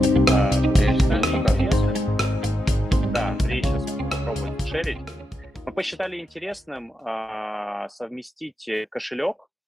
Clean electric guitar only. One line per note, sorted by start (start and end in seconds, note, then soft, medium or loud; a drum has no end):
0.04 0.14 G3 medium
0.16 0.26 A#3 medium
0.28 0.37 C4 medium
0.52 muted clean electric guitar stroke soft
0.64 0.74 D#4 medium
0.88 0.98 C4 medium
1.00 muted clean electric guitar stroke soft
1.12 1.22 A#3 medium
1.35 1.45 C4 medium
1.47 muted clean electric guitar stroke soft
1.60 1.69 C4 medium
1.71 1.81 G#3 medium
1.83 muted clean electric guitar stroke soft
1.95 2.05 G#3 medium
2.43 2.53 A#3 medium
2.67 muted clean electric guitar stroke soft
2.91 3.01 A#3 medium
3.03 3.13 G3 medium
3.27 3.37 G#3 medium
3.39 muted clean electric guitar stroke soft
3.51 3.61 A#3 medium
3.75 muted clean electric guitar stroke soft
3.87 3.97 G#3 medium
3.99 4.09 C4 medium
4.11 4.21 C#4 medium
4.35 muted clean electric guitar stroke soft
4.47 4.57 D#4 medium
4.71 4.81 C#4 medium
4.83 muted clean electric guitar stroke soft
4.96 5.05 C4 medium
5.19 5.29 C#4 medium
5.32 muted clean electric guitar stroke soft
5.44 5.54 C#4 medium
5.55 5.65 D#4 medium
5.67 muted clean electric guitar stroke soft
5.79 5.89 C4 medium
6.27 6.37 A#3 medium
6.52 muted clean electric guitar stroke soft
6.75 6.85 C4 medium
6.87 6.97 C4 medium
7.12 7.22 A#3 medium
7.24 muted clean electric guitar stroke soft
7.36 7.46 G3 medium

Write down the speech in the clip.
Э, мы посчитали интересным... Да, Андрей сейчас попробует шерить. Мы посчитали интересным э, совместить кошелек